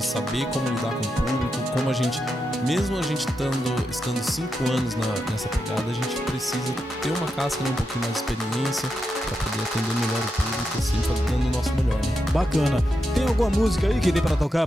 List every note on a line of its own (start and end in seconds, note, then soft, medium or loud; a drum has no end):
0.00 6.74 B2 medium
0.00 6.74 D#3 medium
0.00 2.74 G#3 medium
0.00 2.74 G#4 medium
0.00 2.74 D#5 medium
0.00 open hi-hat loud
0.00 riser medium
0.00 shaker medium
0.16 0.24 B3 medium
0.16 shaker soft
0.28 clap medium
0.28 shaker soft
0.41 0.44 B4 medium
0.53 0.98 C#5 medium
0.53 open hi-hat loud
0.53 shaker medium
0.66 0.74 B3 loud
0.66 shaker soft
0.78 clap medium
0.78 shaker soft
0.91 0.99 G#4 medium
1.03 1.55 C#5 medium
1.03 open hi-hat loud
1.03 shaker medium
1.16 1.22 B3 medium
1.16 shaker soft
1.28 clap medium
1.28 shaker soft
1.41 1.47 B4 medium
1.53 1.59 B3 medium
1.53 2.05 D#5 medium
1.53 open hi-hat loud
1.53 shaker medium
1.66 shaker soft
1.78 1.84 G#4 loud
1.78 clap medium
1.78 shaker soft
2.03 2.09 B3 medium
2.03 2.69 F#5 loud
2.03 open hi-hat loud
2.03 shaker medium
2.16 2.19 G#5 medium
2.16 shaker soft
2.28 2.32 B4 medium
2.28 clap medium
2.28 shaker soft
2.53 2.59 B3 medium
2.53 open hi-hat medium
2.53 shaker medium
2.66 shaker soft
2.78 10.74 F#3 medium
2.78 2.84 B3 loud
2.78 10.74 C#4 medium
2.78 4.76 F#4 medium
2.78 3.43 B4 loud
2.78 kick loud
2.78 clap medium
2.78 closed hi-hat medium
2.78 shaker soft
3.03 3.12 D#4 medium
3.03 clap medium
3.03 open hi-hat loud
3.03 shaker medium
3.16 closed hi-hat medium
3.16 shaker soft
3.28 3.34 B3 medium
3.28 kick loud
3.28 clap medium
3.28 closed hi-hat medium
3.28 shaker soft
3.41 3.49 F#4 loud
3.53 clap medium
3.53 open hi-hat medium
3.53 shaker medium
3.66 3.69 B3 loud
3.66 closed hi-hat medium
3.66 shaker soft
3.78 kick loud
3.78 clap medium
3.78 closed hi-hat medium
3.78 shaker soft
3.91 3.99 B4 medium
4.03 clap medium
4.03 open hi-hat loud
4.03 shaker medium
4.16 4.24 B3 medium
4.16 closed hi-hat medium
4.16 shaker soft
4.28 kick loud
4.28 clap medium
4.28 closed hi-hat medium
4.28 shaker soft
4.41 4.44 F#4 medium
4.53 4.98 B4 medium
4.53 clap medium
4.53 open hi-hat medium
4.53 shaker medium
4.66 4.74 B3 loud
4.66 closed hi-hat medium
4.66 shaker soft
4.78 6.76 G#5 medium
4.78 kick loud
4.78 clap medium
4.78 closed hi-hat medium
4.78 shaker soft
4.91 4.99 D#4 medium
5.03 5.55 B4 medium
5.03 clap medium
5.03 open hi-hat loud
5.03 shaker medium
5.16 5.22 B3 medium
5.16 closed hi-hat medium
5.16 shaker soft
5.28 kick loud
5.28 clap medium
5.28 closed hi-hat medium
5.28 shaker soft
5.41 5.47 F#4 medium
5.53 5.59 B3 medium
5.53 5.98 A4 medium
5.53 kick medium
5.53 clap medium
5.53 open hi-hat medium
5.53 shaker medium
5.66 closed hi-hat medium
5.66 shaker soft
5.78 5.84 D#4 loud
5.78 kick loud
5.78 clap medium
5.78 closed hi-hat medium
5.78 shaker soft
6.03 6.09 B3 medium
6.03 6.68 G#4 loud
6.03 clap medium
6.03 open hi-hat loud
6.03 shaker medium
6.16 6.19 C#5 medium
6.16 closed hi-hat medium
6.16 shaker soft
6.28 6.32 F#4 medium
6.28 kick loud
6.28 clap medium
6.28 closed hi-hat medium
6.28 shaker soft
6.53 6.59 B3 medium
6.53 clap medium
6.53 open hi-hat medium
6.53 shaker medium
6.66 closed hi-hat medium
6.66 shaker soft
6.78 10.74 A2 medium
6.78 10.74 E3 medium
6.78 6.84 C#4 loud
6.78 8.76 F#4 medium
6.78 7.43 A4 loud
6.78 kick loud
6.78 clap medium
6.78 closed hi-hat medium
6.78 shaker soft
6.91 clap medium
7.03 7.12 F#4 medium
7.03 clap medium
7.03 open hi-hat loud
7.03 shaker medium
7.16 clap medium
7.16 closed hi-hat medium
7.16 shaker soft
7.28 7.34 C#4 medium
7.28 kick loud
7.28 clap loud
7.28 closed hi-hat medium
7.28 shaker soft
7.41 7.49 A4 loud
7.41 clap medium
7.53 clap loud
7.53 open hi-hat medium
7.53 shaker medium
7.66 7.69 C#4 loud
7.66 clap medium
7.66 closed hi-hat medium
7.66 shaker soft
7.78 kick loud
7.78 clap loud
7.78 closed hi-hat medium
7.78 shaker soft
7.91 7.99 C#5 medium
7.91 clap medium
8.03 clap loud
8.03 open hi-hat loud
8.03 shaker medium
8.16 8.24 C#4 medium
8.16 clap medium
8.16 closed hi-hat medium
8.16 shaker soft
8.28 kick loud
8.28 clap loud
8.28 closed hi-hat medium
8.28 shaker soft
8.41 8.44 A4 medium
8.41 clap medium
8.53 8.98 A4 medium
8.53 clap loud
8.53 open hi-hat medium
8.53 shaker medium
8.66 8.74 C#4 loud
8.66 clap medium
8.66 closed hi-hat medium
8.66 shaker soft
8.78 10.76 G#5 medium
8.78 kick loud
8.78 clap loud
8.78 closed hi-hat medium
8.78 shaker soft
8.85 clap loud
8.91 8.99 F#4 medium
8.91 clap medium
8.97 clap medium
9.03 9.48 A4 medium
9.03 clap loud
9.03 open hi-hat loud
9.03 shaker medium
9.10 clap medium
9.16 9.22 C#4 medium
9.16 clap medium
9.16 closed hi-hat medium
9.16 shaker soft
9.22 clap medium
9.28 kick loud
9.28 clap loud
9.28 closed hi-hat medium
9.28 shaker soft
9.35 clap medium
9.41 9.47 A4 medium
9.41 clap medium
9.47 clap medium
9.53 9.59 C#4 medium
9.53 9.98 G#4 medium
9.53 kick medium
9.53 clap loud
9.53 open hi-hat loud
9.53 shaker medium
9.60 clap loud
9.66 clap medium
9.66 closed hi-hat medium
9.66 shaker soft
9.72 clap medium
9.78 9.84 F#4 loud
9.78 kick loud
9.78 clap loud
9.78 closed hi-hat medium
9.78 shaker soft
9.85 clap loud
9.91 clap loud
9.97 clap medium
10.03 10.09 C#4 medium
10.03 10.68 F#4 loud
10.03 clap loud
10.03 open hi-hat loud
10.03 shaker medium
10.10 clap loud
10.16 10.19 E5 medium
10.16 clap loud
10.16 closed hi-hat medium
10.16 shaker soft
10.22 clap medium
10.28 10.32 A4 medium
10.28 kick loud
10.28 clap loud
10.28 closed hi-hat medium
10.28 shaker soft
10.35 clap medium
10.41 clap medium
10.47 clap medium
10.53 10.59 C#4 medium
10.53 clap loud
10.53 open hi-hat medium
10.53 shaker medium
10.60 clap medium
10.66 clap loud
10.66 closed hi-hat medium
10.66 shaker soft
10.72 clap loud
10.78 12.76 C#2 medium
10.78 14.43 C#3 medium
10.78 14.43 E3 medium
10.78 14.43 G#3 medium
10.78 10.84 C#4 loud
10.78 12.76 E4 medium
10.78 11.43 G#4 loud
10.78 14.43 D#5 medium
10.78 kick loud
10.78 closed hi-hat medium
10.78 crash loud
10.78 sub drop medium
10.78 shaker soft
10.91 shaker soft
11.03 11.12 E4 medium
11.03 open hi-hat loud
11.03 shaker medium
11.16 closed hi-hat medium
11.16 shaker soft
11.28 11.34 C#4 medium
11.28 kick loud
11.28 clap loud
11.28 closed hi-hat medium
11.28 shaker soft
11.41 11.49 G#4 loud
11.41 shaker soft
11.53 open hi-hat loud
11.53 shaker medium
11.66 11.69 C#4 loud
11.66 closed hi-hat medium
11.66 high conga loud
11.66 shaker soft
11.78 kick loud
11.78 closed hi-hat medium
11.78 shaker soft
11.91 11.99 C#5 medium
11.91 cross-stick medium
11.91 mid tom medium
11.91 shaker soft
12.03 open hi-hat loud
12.03 high conga medium
12.03 shaker medium
12.16 12.24 C#4 medium
12.16 closed hi-hat medium
12.16 shaker soft
12.28 kick loud
12.28 clap loud
12.28 closed hi-hat medium
12.28 shaker soft
12.41 12.44 G#4 medium
12.41 cross-stick medium
12.41 shaker soft
12.53 12.98 G#4 medium
12.53 open hi-hat medium
12.53 high conga loud
12.53 shaker medium
12.66 12.74 C#4 loud
12.66 closed hi-hat medium
12.66 shaker soft
12.78 14.43 C#2 medium
12.78 14.43 F#4 medium
12.78 kick loud
12.78 closed hi-hat medium
12.78 shaker soft
12.91 12.99 E4 medium
12.91 shaker soft
13.03 13.48 G#4 medium
13.03 open hi-hat loud
13.03 shaker medium
13.16 13.22 C#4 medium
13.16 closed hi-hat medium
13.16 shaker soft
13.28 kick loud
13.28 clap loud
13.28 closed hi-hat medium
13.28 shaker soft
13.41 13.47 G#4 medium
13.41 shaker soft
13.53 13.59 C#4 medium
13.53 13.98 F#4 medium
13.53 kick medium
13.53 open hi-hat loud
13.53 shaker medium
13.66 closed hi-hat medium
13.66 high conga medium
13.66 shaker soft
13.78 13.84 E4 loud
13.78 kick loud
13.78 closed hi-hat medium
13.78 mid tom loud
13.78 shaker soft
13.91 cross-stick medium
13.91 mid tom medium
13.91 shaker soft
14.03 14.09 C#4 medium
14.03 14.43 E4 loud
14.03 open hi-hat loud
14.03 high conga medium
14.03 shaker medium
14.16 14.19 D#5 medium
14.16 closed hi-hat medium
14.16 shaker soft
14.28 14.32 G#4 medium
14.28 kick loud
14.28 clap loud
14.28 closed hi-hat medium
14.28 shaker soft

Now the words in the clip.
saber como lidar com o público, como a gente, mesmo a gente estando, estando cinco anos na, nessa pegada, a gente precisa ter uma casca, né, um pouquinho mais de experiência para poder atender melhor o público, sempre dando o nosso melhor, né? Bacana. Tem alguma música aí que dê para tocar